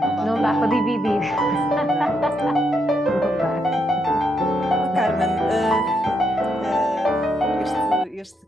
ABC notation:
X:1
M:3/4
L:1/16
Q:1/4=178
K:Bphr
V:1 name="Upright piano"
f4 g2 a2 b4 | g3 a b2 g2 d2 f2 | e2 d2 g2 f2 e2 d2 | c2 d2 e3 f g2 f2 |
a2 g2 a3 g f3 f | e2 f2 g3 a b2 a2 | g2 f2 e3 g a3 g | d2 _e2 f3 g a2 f2 |]
V:2 name="Upright piano"
G,,4 [D,DB]8 | B,,,4 [D,DB]8 | B,,,4 [D,DB]8 | C,,4 [E,CA]8 |
D,,4 [F,CA]8 | E,,4 [G,B,E]8 | C,,4 [A,CE]8 | D,,4 [A,C_E]8 |]